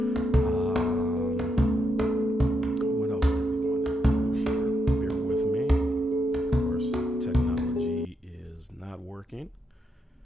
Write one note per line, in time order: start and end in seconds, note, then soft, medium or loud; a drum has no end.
0.00 0.48 A3 loud
0.00 0.33 B3 medium
0.16 cajon slap soft
0.34 0.75 A4 medium
0.34 cajon bass medium
0.76 1.16 B3 medium
0.76 cajon slap medium
0.98 cajon slap soft
1.17 1.58 B4 medium
1.17 cajon slap soft
1.39 cajon slap soft
1.57 2.96 A3 medium
1.57 1.99 C#4 medium
1.57 cajon bass soft
1.99 2.40 A4 medium
1.99 cajon slap soft
2.22 cajon slap soft
2.40 2.81 C#4 medium
2.40 cajon bass soft
2.63 cajon slap soft
2.81 3.22 A4 medium
2.81 cajon slap soft
3.22 3.64 C#4 medium
3.22 cajon bass medium
3.22 cajon slap soft
3.64 4.05 A4 medium
3.86 cajon slap soft
4.04 5.43 A3 medium
4.04 4.46 C#4 medium
4.04 cajon bass medium
4.46 4.87 A4 medium
4.46 cajon slap medium
4.69 cajon slap soft
4.87 5.29 C#4 medium
4.87 cajon bass soft
5.10 cajon slap soft
5.29 5.70 A4 medium
5.29 cajon slap soft
5.70 6.11 C#4 medium
5.70 cajon bass soft
5.70 cajon slap soft
6.11 6.52 A4 medium
6.34 cajon slap soft
6.52 7.33 B3 medium
6.52 cajon bass soft
6.93 7.34 F#4 medium
6.93 cajon slap soft
7.17 cajon slap soft
7.34 7.76 B3 medium
7.34 cajon bass soft
7.57 cajon slap soft
7.76 8.05 G#4 medium
7.76 cajon slap soft